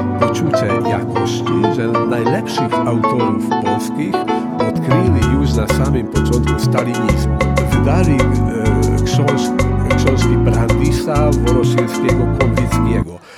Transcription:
Already playing: G2 D3 F#3 G3 A3 B3 D4 F#4
0.21 A#2 F3 A3 C4 D4 F4 A#4 D5
0.54 C5 E5
0.69 A#2 A3 C4 D4 F4 A#4 D5
0.85 F4 A#4
1.15 A#2 A3 C4 D4 F4 G4 A#4
1.46 A#2 A3 C4 D4 F4
1.64 F4 A4
1.94 A#2 A3 C4 D4 F4 A#4 D5
2.26 G4 A#4
2.57 F4 A4
2.71 C#3 E3 A3 B3 C#4 E4 B4
3.04 A4 C#5
3.19 A3 B3 C#4 E4 G4 B4
3.51 F#4 A4
3.65 A3 B3 C#4 E4 F#4 A4
4.14 D4 F#4
4.28 A3 B3 C#4 E4 F#4 A4
4.59 E4 B4, high tom
4.76 mid tom
4.90 A3 B3 C#4 E4 A4 C#5, mid tom
5.07 floor tom
5.21 D2 F#3 A3 C#4 E4 F#4, shaker
5.53 shaker
5.69 D2 A3 C#4 E4 F#4, cross-stick, shaker
5.85 shaker
6.15 D2 A3 C#4 E4 F#4, shaker
6.33 shaker
6.47 A3 C#4 E4 F#4, shaker
6.63 mid tom
6.78 cross-stick, shaker
6.94 A3 C#4 E4 F#4, shaker
7.09 C#2, cross-stick, shaker
7.41 C#2, cross-stick, shaker
7.57 cross-stick, shaker
7.72 G1 G3 A3 B3 D4 F#4, shaker
8.03 shaker
8.19 G1 A3 B3 D4 F#4, cross-stick, shaker
8.35 shaker
8.65 G1 A3 B3 D4 F#4, shaker
8.83 shaker
8.98 shaker
9.13 mid tom
9.28 A3 B3 D4 F#4, cross-stick, shaker
9.44 shaker
9.59 F#1, cross-stick, shaker
9.90 F#1 A3 B3 D4 F#4, cross-stick, shaker
10.07 cross-stick, shaker
10.21 A#1 F3 A3 C4 D4 F4, shaker
10.53 shaker
10.69 A#1 A3 C4 D4 F4, cross-stick, shaker
10.85 shaker
11.15 A#1 A3 C4 D4 F4, shaker
11.32 shaker
11.46 A3 C4 D4 F4, shaker
11.63 mid tom
11.78 cross-stick, shaker
11.94 A3 C4 D4 F4, shaker
12.09 A1, cross-stick, shaker
12.41 A1, cross-stick, shaker
12.57 cross-stick, shaker
12.71 A1 C#3 E3 A3 B3 C#4 E4, shaker

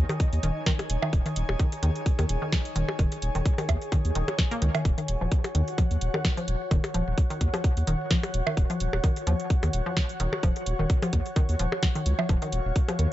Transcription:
Already playing: D#4 C#5 D#5 G#5
0.09 D#3, closed hi-hat, percussion blips
0.20 kick, closed hi-hat
0.33 D#2, closed hi-hat
0.43 D#1 D#3, closed hi-hat
0.66 D#3, kick, snare, closed hi-hat
0.79 closed hi-hat, percussion blips
0.90 D#1, closed hi-hat
1.02 D#3, percussion blips
1.13 D#1 G#4, kick, closed hi-hat
1.26 D#3, closed hi-hat
1.36 D#1, closed hi-hat
1.49 D#1, percussion blips
1.59 D#3, kick, closed hi-hat
1.72 closed hi-hat
1.83 D#2 D#3, closed hi-hat
1.96 closed hi-hat
2.06 kick, closed hi-hat
2.19 D#2 D#3, closed hi-hat, percussion blips
2.29 D#1, closed hi-hat
2.42 D#3
2.52 kick, snare, closed hi-hat
2.65 closed hi-hat
2.76 D#1 D#3, closed hi-hat
2.89 percussion blips
2.99 D#1 D#3, kick, closed hi-hat
3.12 closed hi-hat
3.22 D#1, closed hi-hat
3.35 D#1 D#3, closed hi-hat
3.46 kick, closed hi-hat
3.58 D#3, closed hi-hat, percussion blips
3.69 D#2, kick, closed hi-hat, percussion blips
3.82 closed hi-hat
3.92 D#3, kick, closed hi-hat
4.05 D#2, closed hi-hat
4.15 D#1 D#3, closed hi-hat
4.28 closed hi-hat, percussion blips
4.39 kick, snare, closed hi-hat
4.51 A#3, closed hi-hat
4.62 C#2 D#3, closed hi-hat
4.75 D#3, closed hi-hat, percussion blips
4.85 D#1 F#4 F#5, kick, closed hi-hat
4.98 D#3, closed hi-hat
5.08 D#1, closed hi-hat
5.21 D#1 F3
5.32 F#5, kick, closed hi-hat
5.44 closed hi-hat, percussion blips
5.55 D#2 D#3, closed hi-hat
5.68 closed hi-hat
5.78 F3, kick, closed hi-hat
5.91 D#2, closed hi-hat
6.01 D#1, closed hi-hat
6.14 D#3, percussion blips
6.25 kick, snare, closed hi-hat
6.37 F3, closed hi-hat
6.48 D#1, closed hi-hat
6.71 D#1 D#3, kick, closed hi-hat
6.84 closed hi-hat, percussion blips
6.94 D#1 F3, closed hi-hat
7.07 D#1
7.18 kick, closed hi-hat
7.30 D#3, closed hi-hat
7.41 D#2, kick, closed hi-hat
7.54 F3, closed hi-hat, percussion blips
7.64 kick, closed hi-hat
7.77 D#2, closed hi-hat
7.87 D#1 D#3, closed hi-hat
8.11 F3, kick, snare, closed hi-hat
8.23 closed hi-hat, percussion blips
8.34 D#1, closed hi-hat
8.47 D#3, percussion blips
8.57 D#1, kick, closed hi-hat
8.70 F3, closed hi-hat
8.80 D#1, closed hi-hat
8.93 D#1, percussion blips
9.04 D#3, kick, closed hi-hat
9.16 closed hi-hat
9.27 D#2 F3, closed hi-hat
9.40 closed hi-hat
9.50 kick, closed hi-hat
9.63 D#2 D#3, closed hi-hat, percussion blips
9.73 D#1, closed hi-hat
9.86 F3
9.97 kick, snare, closed hi-hat
10.09 closed hi-hat
10.20 D#1 D#3, closed hi-hat
10.33 percussion blips
10.43 D#1 F3, kick, closed hi-hat
10.56 closed hi-hat
10.66 D#1, closed hi-hat
10.79 D#1 D#3
10.90 kick, closed hi-hat
11.02 F3, closed hi-hat, percussion blips
11.13 D#2, kick, closed hi-hat
11.26 closed hi-hat
11.36 D#3, kick, closed hi-hat
11.49 D#2, closed hi-hat
11.59 D#1 F3, closed hi-hat
11.72 percussion blips
11.83 kick, snare, closed hi-hat
11.95 D#3, closed hi-hat
12.06 C#2, closed hi-hat
12.19 F3, percussion blips
12.29 D#1 F3 F5, kick, closed hi-hat
12.42 D#3, closed hi-hat
12.52 D#1, closed hi-hat
12.65 D#1
12.76 kick, closed hi-hat
12.88 F3, closed hi-hat, percussion blips
12.99 D#2 D#3, closed hi-hat

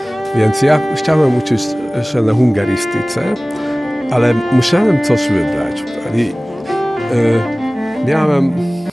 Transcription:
Already playing: D4
0.03 G2 A#3 G4
0.40 D4
0.67 A#3
1.02 D3 D4
1.30 D4
1.67 D4
1.93 D3 D4
2.30 G4
2.56 D2 A3 F4
2.92 C4
3.19 G3 F4
3.36 A3 D4
3.54 D3 F4
3.82 C4
4.02 C4
4.16 D4 F4
4.32 F4
4.43 A2 C4
4.79 D4 F4
5.06 D2 G3
5.25 A3
5.43 C4
5.69 G3
5.87 A3
6.04 D3 F4
6.33 C4
6.67 F4 G4
6.96 A2 C4 F4
7.14 D4
7.32 C4 F4
7.45 D4
7.58 F2 A3 C4
7.78 A3
7.95 C4 D4
8.09 A3
8.22 F3 A3
8.57 F4
8.85 G3 D4

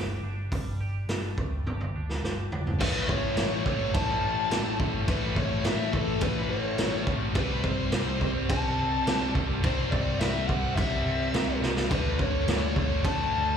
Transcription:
Already playing: G1 A3 D4 G4
0.22 G1 D4
0.52 G1 G3, kick, open hi-hat
0.79 G1 G4
1.08 G1 D4, snare, open hi-hat
1.38 D2 A3, kick
1.66 G1 G4, high tom
1.81 high tom
1.94 D2 D4
2.09 snare
2.22 G1 G4, snare
2.52 G1 D4, floor tom
2.67 floor tom
2.80 A1 A2 E3 A3 A4 B4 C#5 E5, kick, crash
3.08 C#5, kick
3.36 A1 A2 E3 A3, snare, crash
3.66 A1 A2 E3 A3 C#5, kick
3.94 A1 A2 E3 A3 A5, kick, crash
4.23 A1
4.50 A1 A2 E3 A3, snare, crash
4.79 A1 A2 E3 A3, kick
5.08 A1 A2 E3 A3 B4, kick, crash
5.36 A1 C#5, kick
5.51 C#5
5.64 A1 A2 E3 A3 E5, snare, crash
5.93 A1 A2 E3 A3 A4, kick
6.21 A1 A2 E3 A3 B4, kick, crash
6.50 A1 C#5
6.78 A1 A2 E3 A3, snare, crash
7.07 A1 A2 E3 A3, kick
7.35 C2 C3 G3 C4 G4 B4, kick, crash
7.64 C5, kick
7.92 C2 C3 G3 C4, snare, crash
8.21 C2 C3 G3 C4 C5, kick
8.49 C2 C3 G3 C4 A5, kick, crash
8.78 C2
9.06 C2 C3 G3 C4, snare, crash
9.35 C2 C3 G3 C4, kick
9.63 C2 C3 G3 C4 C5, kick, crash
9.91 C2 D5, kick
10.19 C2 C3 G3 C4 E5, snare, crash
10.48 C2 C3 G3 C4 F#5, kick
10.75 C2 C3 G3 C4 E5, kick, crash
11.05 C2
11.34 C2 C3 G3 C4, snare, crash
11.62 C2 C3 G3 C4, snare
11.76 snare
11.90 D2 D3 A3 D4 A4 B4 F#5, kick, crash
12.19 C#5, kick
12.47 D2 D3 A3 D4, snare, crash
12.76 D2 D3 A3 D4 C#5, kick
13.04 D2 D3 A3 D4 A5, kick, crash
13.32 D2

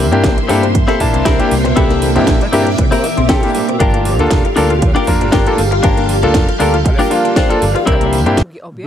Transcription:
Already playing: C2 A#3 E5 C6
0.12 G2 A#3 C4 D4 E4 G4, closed hi-hat
0.24 A#1 E3, kick, snare, closed hi-hat
0.37 E4, muted clean electric guitar stroke, closed hi-hat
0.48 G2 G3 A#3 C4 D4 E4 G4 A4, snare, open hi-hat
0.63 C4, closed hi-hat
0.74 E3, muted clean electric guitar stroke, kick, closed hi-hat
0.88 A#3 C4 E4 G4 A4, closed hi-hat
1.00 A#2 E3 A#3 D4 E4 A5, kick, open hi-hat
1.13 C2 C4, muted clean electric guitar stroke, closed hi-hat
1.25 C2 E3 C4 E4 G4 A#4, kick, snare, closed hi-hat
1.39 A#3 D4 E4 G4, closed hi-hat
1.51 C2 G3, open hi-hat
1.64 C4, muted clean electric guitar stroke, closed hi-hat
1.76 E3 A#3 C4 D4 E4 G4 A4 D6, kick, closed hi-hat
1.90 A#3, snare, closed hi-hat
2.02 E3, open hi-hat
2.15 G2 A#3 C4 D4 E4 G4, closed hi-hat
2.27 A#1 E3, kick, snare, closed hi-hat
2.41 E4, muted clean electric guitar stroke, closed hi-hat
2.52 G2 G3 A#3 C4 D4 E4 G4 A#4, open hi-hat
2.66 C4, closed hi-hat
2.78 C3 E3, muted clean electric guitar stroke, kick, closed hi-hat
2.91 A#3 C4 E4 G4 A#4, open hi-hat
3.04 E3 E5, open hi-hat
3.17 A#1 C4, muted clean electric guitar stroke, closed hi-hat
3.29 E3 C4 E4 G4 A4 G5, kick, snare, closed hi-hat
3.43 A#3 D4 E4 G4, closed hi-hat
3.55 G3, open hi-hat
3.68 C4, muted clean electric guitar stroke, closed hi-hat
3.80 G1 F3 A#3 D4 F4 G4 A#4 F5 A5, kick, closed hi-hat
3.94 A#3, closed hi-hat
4.05 F3, open hi-hat
4.19 D2 A#3 D4 F4 A4, closed hi-hat
4.30 F1 F3, kick, snare, closed hi-hat
4.45 F4, muted clean electric guitar stroke, closed hi-hat
4.56 D2 G3 A#3 D4 F4 G4 A4 A#4, snare, open hi-hat
4.70 F4, closed hi-hat
4.82 F3, muted clean electric guitar stroke, kick, closed hi-hat
4.95 A#3 D4 F4 G4 A#4, closed hi-hat
5.07 F2 F3 A#3 D4 F4 A#4, kick, open hi-hat
5.20 G1 D4, muted clean electric guitar stroke, closed hi-hat
5.32 G1 F3 D4 F4 G4 A#4, kick, snare, closed hi-hat
5.46 A#3 D4 F4 A4, closed hi-hat
5.58 G1 G3, open hi-hat
5.71 F4, muted clean electric guitar stroke, closed hi-hat
5.83 G1 F3 A#3 D4 F4 G4 A#4 A5, kick, closed hi-hat
5.97 A#3, snare, closed hi-hat
6.09 F3, open hi-hat
6.23 D2 A#3 D4 F4 A4, closed hi-hat
6.34 F1 F3, kick, snare, closed hi-hat
6.48 F4, muted clean electric guitar stroke, closed hi-hat
6.60 D2 G3 A#3 D4 F4 G4 A4 A#4, open hi-hat
6.74 F4, closed hi-hat
6.85 F3, muted clean electric guitar stroke, kick, closed hi-hat
6.99 A#3 D4 F4 G4 A#4, open hi-hat
7.10 F3 A#3 D4 F4 F5, open hi-hat
7.24 D4, muted clean electric guitar stroke, closed hi-hat
7.36 F3 D4 F4 G4 C5 D5, kick, snare, closed hi-hat
7.49 A#3 D4 F4 A4, closed hi-hat
7.62 G1 G3, open hi-hat
7.75 F4, muted clean electric guitar stroke, closed hi-hat
7.86 C2 E3 A#3 C4 D4 E4 G4 A#4 E5 C6, kick, closed hi-hat
8.01 A#3, closed hi-hat
8.12 E3, open hi-hat
8.26 G2 A#3 C4 D4 E4 G4, closed hi-hat
8.37 A#1 E3, kick, snare, closed hi-hat

